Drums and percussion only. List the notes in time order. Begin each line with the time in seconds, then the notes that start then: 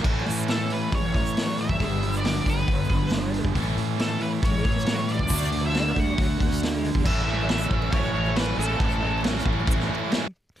0.04 kick, crash
0.26 open hi-hat
0.48 snare, open hi-hat
0.70 open hi-hat
0.92 kick, open hi-hat
1.14 kick, open hi-hat
1.37 snare, open hi-hat
1.58 open hi-hat
1.69 kick
1.80 kick, open hi-hat
2.03 open hi-hat
2.25 snare, open hi-hat
2.46 kick, open hi-hat
2.68 kick, open hi-hat
2.89 kick, open hi-hat
3.10 snare, open hi-hat
3.34 open hi-hat
3.45 kick
3.55 kick, open hi-hat
3.78 open hi-hat
3.99 snare, open hi-hat
4.21 open hi-hat
4.42 kick, open hi-hat
4.65 kick, open hi-hat
4.86 snare, open hi-hat
5.09 open hi-hat
5.19 kick
5.30 kick, open hi-hat
5.52 open hi-hat
5.74 snare, open hi-hat
5.96 kick, open hi-hat
6.18 kick, open hi-hat
6.40 kick, open hi-hat
6.63 snare, open hi-hat
6.85 open hi-hat
6.95 kick
7.06 kick, crash
7.49 snare, crash
7.71 kick
7.92 kick, crash
8.36 snare, crash
8.80 kick, crash
9.24 snare, crash
9.46 kick
9.67 kick, crash
9.80 snare
10.12 snare, crash